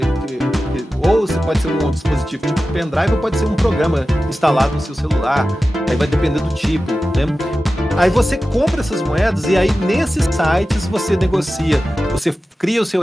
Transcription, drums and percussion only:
0.02 kick loud
0.02 closed hi-hat medium
0.02 muted conga medium
0.16 closed hi-hat soft
0.28 closed hi-hat medium
0.41 closed hi-hat medium
0.53 kick loud
0.53 snare loud
0.53 clap loud
0.53 closed hi-hat loud
0.53 high conga medium
0.79 closed hi-hat medium
0.92 closed hi-hat medium
1.04 kick loud
1.04 closed hi-hat medium
1.04 muted conga medium
1.30 closed hi-hat medium
1.30 low conga medium
1.43 closed hi-hat medium
1.55 kick loud
1.55 snare loud
1.55 clap medium
1.55 closed hi-hat medium
1.55 high conga medium
1.67 high conga medium
1.80 closed hi-hat medium
1.93 closed hi-hat medium
2.05 kick loud
2.05 closed hi-hat medium
2.05 muted conga medium
2.18 closed hi-hat soft
2.31 closed hi-hat medium
2.31 muted conga soft
2.44 closed hi-hat medium
2.56 kick loud
2.56 snare loud
2.56 clap loud
2.56 closed hi-hat loud
2.56 high conga medium
2.82 closed hi-hat medium
2.95 closed hi-hat soft
3.07 kick loud
3.07 closed hi-hat medium
3.07 muted conga medium
3.07 low conga medium
3.33 closed hi-hat medium
3.33 low conga medium
3.46 closed hi-hat medium
3.58 kick loud
3.58 snare loud
3.58 clap medium
3.58 closed hi-hat medium
3.58 high conga medium
3.70 high conga medium
3.84 closed hi-hat medium
3.96 closed hi-hat soft
4.09 kick loud
4.09 closed hi-hat medium
4.09 muted conga medium
4.22 closed hi-hat soft
4.35 closed hi-hat medium
4.35 muted conga soft
4.47 closed hi-hat medium
4.60 kick loud
4.60 snare loud
4.60 clap loud
4.60 closed hi-hat medium
4.60 high conga medium
4.73 closed hi-hat soft
4.85 closed hi-hat medium
4.98 closed hi-hat soft
5.11 kick loud
5.11 closed hi-hat medium
5.11 muted conga medium
5.24 closed hi-hat soft
5.37 closed hi-hat medium
5.37 low conga medium
5.49 closed hi-hat medium
5.62 kick loud
5.62 snare medium
5.62 closed hi-hat medium
5.62 high conga medium
5.74 closed hi-hat soft
5.74 high conga medium
5.87 snare loud
5.87 open hi-hat medium
6.00 snare loud
6.00 closed hi-hat soft
6.12 kick loud
6.12 closed hi-hat medium
6.12 muted conga medium
6.25 closed hi-hat soft
6.38 closed hi-hat medium
6.38 muted conga soft
6.50 closed hi-hat medium
6.63 kick loud
6.63 snare loud
6.63 clap medium
6.63 closed hi-hat medium
6.63 high conga medium
6.89 closed hi-hat medium
7.02 closed hi-hat soft
7.14 kick loud
7.14 closed hi-hat medium
7.14 muted conga medium
7.14 low conga medium
7.40 closed hi-hat medium
7.40 low conga medium
7.53 closed hi-hat medium
7.65 kick loud
7.65 snare loud
7.65 clap medium
7.65 closed hi-hat medium
7.65 high conga medium
7.78 high conga medium
7.91 closed hi-hat medium
8.04 closed hi-hat soft
8.16 kick loud
8.16 closed hi-hat medium
8.16 muted conga medium
8.29 closed hi-hat soft
8.41 closed hi-hat medium
8.41 muted conga soft
8.54 closed hi-hat medium
8.67 kick loud
8.67 snare loud
8.67 clap medium
8.67 closed hi-hat medium
8.67 high conga medium
8.93 closed hi-hat medium
9.05 closed hi-hat medium
9.18 kick loud
9.18 closed hi-hat medium
9.18 muted conga medium
9.43 closed hi-hat medium
9.43 low conga medium
9.56 closed hi-hat medium
9.69 kick loud
9.69 snare loud
9.69 clap medium
9.69 closed hi-hat medium
9.69 high conga medium
9.81 high conga medium
9.94 closed hi-hat medium
10.07 closed hi-hat soft
10.18 kick medium
10.18 closed hi-hat medium
10.18 muted conga medium
10.32 closed hi-hat soft
10.45 closed hi-hat medium
10.57 closed hi-hat medium
10.70 kick loud
10.70 snare loud
10.70 clap medium
10.70 closed hi-hat medium
10.70 high conga medium
10.96 closed hi-hat medium
11.08 closed hi-hat soft
11.21 kick loud
11.21 closed hi-hat medium
11.21 muted conga medium
11.21 low conga medium
11.47 closed hi-hat medium
11.47 low conga medium
11.59 closed hi-hat medium
11.72 kick loud
11.72 snare loud
11.72 clap medium
11.72 closed hi-hat medium
11.72 high conga medium
11.84 high conga medium
11.97 closed hi-hat medium
12.10 closed hi-hat soft

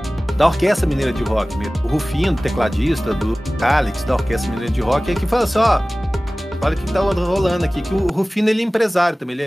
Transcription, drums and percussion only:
0.04 open hi-hat medium
0.04 djembe tone medium
0.04 shekere medium
0.18 kick medium
0.18 djembe slap medium
0.18 high conga medium
0.18 shekere soft
0.29 kick loud
0.29 cross-stick loud
0.29 closed hi-hat medium
0.29 shekere medium
0.43 closed hi-hat soft
0.43 shekere soft
0.52 open hi-hat medium
0.52 shekere loud
0.66 cross-stick medium
0.66 shekere soft
0.77 kick loud
0.77 closed hi-hat medium
0.77 high conga loud
0.77 shekere medium
0.91 closed hi-hat soft
1.01 open hi-hat medium
1.01 high conga medium
1.01 shekere loud
1.15 djembe tone medium
1.15 high conga medium
1.15 low conga medium
1.15 shekere soft
1.26 kick loud
1.26 cross-stick loud
1.26 closed hi-hat medium
1.26 shekere medium
1.40 open hi-hat medium
1.40 high conga medium
1.50 open hi-hat medium
1.50 djembe bass medium
1.50 shekere medium
1.64 closed hi-hat soft
1.64 djembe slap medium
1.64 djembe tone loud
1.64 high conga loud
1.64 shekere soft
1.75 kick loud
1.75 closed hi-hat medium
1.75 shekere medium
1.99 open hi-hat medium
1.99 shekere medium
2.13 kick medium
2.13 shekere soft
2.24 kick loud
2.24 cross-stick loud
2.24 closed hi-hat medium
2.24 djembe tone loud
2.24 shekere medium
2.37 closed hi-hat soft
2.37 djembe slap loud
2.37 shekere soft
2.48 open hi-hat loud
2.48 djembe tone medium
2.48 shekere loud
2.61 cross-stick medium
2.61 djembe bass medium
2.61 shekere soft
2.72 kick loud
2.72 closed hi-hat medium
2.72 high conga loud
2.72 shekere medium
2.86 closed hi-hat soft
2.96 open hi-hat medium
2.96 high conga medium
2.96 shekere loud
3.10 high conga medium
3.10 djembe tone medium
3.10 shekere soft
3.21 kick loud
3.21 cross-stick loud
3.21 closed hi-hat medium
3.21 shekere medium
3.35 closed hi-hat soft
3.45 open hi-hat medium
3.45 djembe bass medium
3.45 low conga medium
3.45 shekere medium
3.59 closed hi-hat soft
3.59 djembe slap medium
3.59 high conga loud
3.59 djembe tone medium
3.59 shekere soft
3.70 kick loud
3.70 closed hi-hat medium
3.70 shekere medium
3.94 open hi-hat medium
3.94 djembe tone medium
3.94 shekere medium
4.08 kick medium
4.08 djembe slap medium
4.08 high conga medium
4.08 shekere soft
4.19 kick loud
4.19 cross-stick loud
4.19 closed hi-hat medium
4.19 shekere soft
4.32 closed hi-hat soft
4.32 shekere soft
4.43 open hi-hat medium
4.43 shekere loud
4.57 cross-stick medium
4.57 shekere soft
4.68 kick loud
4.68 closed hi-hat medium
4.68 high conga loud
4.68 shekere soft
4.81 closed hi-hat soft
4.81 shekere soft
4.91 open hi-hat medium
4.91 high conga loud
4.91 shekere medium
5.06 high conga medium
5.06 djembe tone medium
5.06 low conga medium
5.06 shekere soft
5.16 kick loud
5.16 cross-stick loud
5.16 closed hi-hat medium
5.16 shekere medium
5.30 open hi-hat soft
5.30 high conga medium
5.40 open hi-hat medium
5.40 djembe bass medium
5.40 shekere loud
5.54 closed hi-hat soft
5.54 djembe slap medium
5.54 djembe tone medium
5.54 high conga loud
5.54 shekere soft
5.65 kick loud
5.65 closed hi-hat medium
5.65 shekere soft
5.89 open hi-hat medium
5.89 shekere medium
6.03 kick medium
6.03 shekere soft
6.13 kick loud
6.13 cross-stick loud
6.13 closed hi-hat medium
6.13 djembe tone medium
6.13 shekere medium
6.27 closed hi-hat soft
6.27 djembe slap loud
6.27 shekere soft
6.38 open hi-hat medium
6.38 djembe tone medium
6.38 shekere loud
6.52 cross-stick medium
6.52 djembe bass medium
6.52 shekere soft
6.62 kick loud
6.62 closed hi-hat medium
6.62 high conga loud
6.62 shekere soft
6.76 closed hi-hat soft
6.87 open hi-hat medium
6.87 high conga loud
6.87 shekere medium
7.01 high conga medium
7.01 djembe tone medium
7.01 shekere soft
7.11 kick loud
7.11 cross-stick loud
7.11 closed hi-hat medium
7.11 shekere medium
7.25 closed hi-hat soft
7.36 open hi-hat medium
7.36 low conga medium
7.36 djembe bass medium
7.36 shekere medium
7.49 closed hi-hat soft
7.49 djembe slap medium
7.49 djembe tone medium
7.49 high conga medium
7.49 shekere soft
7.60 kick loud
7.60 closed hi-hat medium
7.60 shekere medium
7.85 open hi-hat medium
7.85 djembe tone medium
7.85 shekere medium
7.97 kick medium
7.97 djembe slap medium
7.97 high conga medium
7.97 shekere soft

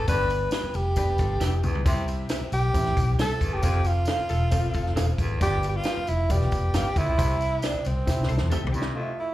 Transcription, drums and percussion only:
0.08 kick loud
0.08 ride medium
0.08 tambourine medium
0.30 ride medium
0.30 tambourine medium
0.51 snare loud
0.51 ride medium
0.51 tambourine medium
0.74 ride medium
0.74 tambourine medium
0.96 kick medium
0.96 ride medium
0.96 tambourine medium
1.18 kick medium
1.18 ride medium
1.18 tambourine medium
1.41 snare medium
1.41 tambourine medium
1.63 mid tom medium
1.63 tambourine medium
1.75 floor tom medium
1.86 kick loud
1.86 ride medium
1.86 tambourine medium
2.08 ride medium
2.08 tambourine medium
2.29 snare loud
2.29 ride medium
2.29 tambourine medium
2.52 ride medium
2.52 tambourine medium
2.74 kick medium
2.74 ride medium
2.74 tambourine medium
2.85 snare soft
2.97 kick loud
2.97 ride medium
2.97 tambourine medium
3.19 snare loud
3.19 ride medium
3.19 tambourine medium
3.41 kick medium
3.41 ride medium
3.41 tambourine medium
3.63 kick loud
3.63 ride medium
3.63 tambourine loud
3.85 ride medium
3.85 tambourine medium
4.05 snare loud
4.05 ride medium
4.05 tambourine medium
4.29 ride medium
4.29 tambourine medium
4.51 kick loud
4.51 ride medium
4.51 tambourine medium
4.74 kick medium
4.74 ride medium
4.74 tambourine medium
4.86 snare soft
4.97 snare loud
4.97 ride medium
4.97 tambourine medium
5.18 kick medium
5.18 ride medium
5.18 tambourine medium
5.41 kick loud
5.41 ride medium
5.41 tambourine medium
5.63 ride medium
5.63 tambourine medium
5.84 snare loud
5.84 ride medium
5.84 tambourine medium
6.07 ride medium
6.07 tambourine medium
6.30 kick medium
6.30 ride medium
6.30 tambourine medium
6.41 snare soft
6.52 kick loud
6.52 ride soft
6.52 tambourine medium
6.74 snare loud
6.74 ride medium
6.74 tambourine medium
6.96 kick medium
6.96 ride medium
6.96 tambourine medium
7.19 kick loud
7.19 ride medium
7.19 tambourine loud
7.41 ride medium
7.41 tambourine medium
7.62 snare medium
7.62 ride medium
7.62 tambourine medium
7.85 ride medium
7.85 tambourine medium
8.07 kick medium
8.07 snare medium
8.07 tambourine medium
8.23 snare medium
8.29 tambourine medium
8.38 snare medium
8.51 mid tom medium
8.51 tambourine medium
8.67 floor tom loud
8.74 tambourine medium
8.82 snare medium

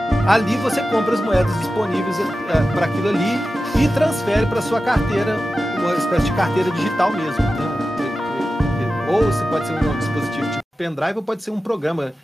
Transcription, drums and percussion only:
0.12 concert bass drum medium
0.12 snare loud
0.32 snare medium
0.52 snare medium
0.72 snare medium
0.93 snare medium
1.03 snare soft
1.13 snare medium
1.23 snare soft
1.33 concert bass drum medium
1.33 snare medium
1.64 snare medium
1.84 snare soft
1.94 snare loud
2.24 snare medium
2.54 concert bass drum medium
2.54 snare loud
2.74 snare medium
2.85 snare soft
2.94 snare medium
3.05 snare soft
3.14 snare loud
3.35 snare medium
3.45 snare soft
3.54 snare medium
3.65 snare soft
3.75 concert bass drum medium
3.75 snare loud
4.05 snare medium
4.25 snare soft
4.35 concert bass drum medium
4.35 snare medium
4.66 snare medium
4.86 snare soft
4.96 concert bass drum medium
4.96 snare loud
5.17 snare medium
5.37 snare medium
5.57 snare medium
5.78 snare medium
5.88 snare soft
5.98 snare medium
6.08 snare soft
6.18 concert bass drum medium
6.18 snare loud
6.49 snare medium
6.69 snare soft
6.79 snare medium
7.09 snare medium
7.39 concert bass drum medium
7.39 snare loud
7.59 snare medium
7.79 snare medium
7.99 snare loud
8.30 snare soft
8.40 snare medium
8.50 snare soft
8.60 concert bass drum medium
8.60 snare loud
9.11 snare soft
9.21 concert bass drum medium
9.21 snare loud
9.51 snare medium
9.82 concert bass drum medium
9.82 snare loud
10.02 snare medium
10.22 snare medium
10.42 snare medium

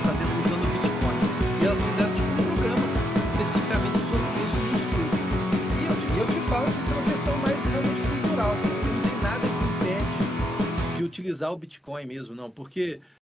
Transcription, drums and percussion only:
0.04 snare loud
0.15 kick medium
0.24 kick loud
0.24 ride medium
0.45 snare loud
0.63 kick loud
0.63 ride medium
0.84 snare loud
1.01 kick loud
1.01 ride medium
1.22 snare loud
1.41 kick loud
1.41 ride medium
1.61 snare loud
1.70 kick medium
1.79 kick loud
1.79 ride medium
2.00 snare loud
2.18 kick loud
2.18 ride medium
2.39 snare loud
2.56 kick loud
2.56 ride medium
2.77 snare loud
2.95 kick loud
2.95 ride medium
3.16 snare loud
3.25 kick medium
3.34 kick loud
3.34 ride medium
3.55 snare loud
3.74 kick loud
3.74 ride medium
3.95 snare loud
4.13 kick loud
4.13 ride medium
4.35 snare medium
4.53 kick loud
4.53 crash loud
4.74 snare loud
4.92 kick loud
4.92 open hi-hat medium
5.12 snare loud
5.31 kick loud
5.31 open hi-hat soft
5.52 snare loud
5.70 kick loud
5.70 open hi-hat medium
5.90 snare loud
6.08 kick loud
6.08 open hi-hat medium
6.29 snare loud
6.47 kick loud
6.47 open hi-hat medium
6.67 snare loud
6.87 kick loud
6.87 open hi-hat medium
7.07 snare loud
7.25 kick loud
7.25 open hi-hat medium
7.46 snare loud
7.64 kick loud
7.64 open hi-hat medium
7.84 snare loud
8.03 kick loud
8.03 open hi-hat medium
8.24 snare loud
8.43 kick medium
8.43 open hi-hat medium
8.64 snare loud
8.82 kick loud
8.82 open hi-hat soft
9.04 snare loud
9.22 kick loud
9.22 open hi-hat medium
9.43 snare loud
9.61 kick loud
9.61 open hi-hat medium
9.81 snare loud
10.00 kick loud
10.00 open hi-hat soft
10.20 snare loud
10.39 kick loud
10.39 open hi-hat medium
10.60 snare loud
10.78 kick loud
10.78 ride bell medium

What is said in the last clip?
fazendo, usando Bitcoin. E elas fizeram tipo um programa especificamente sobre isso no Sul. E eu, eu te falo que isso é uma questão mais realmente cultural, porque não tem nada que impede de utilizar o Bitcoin mesmo, não. Porque,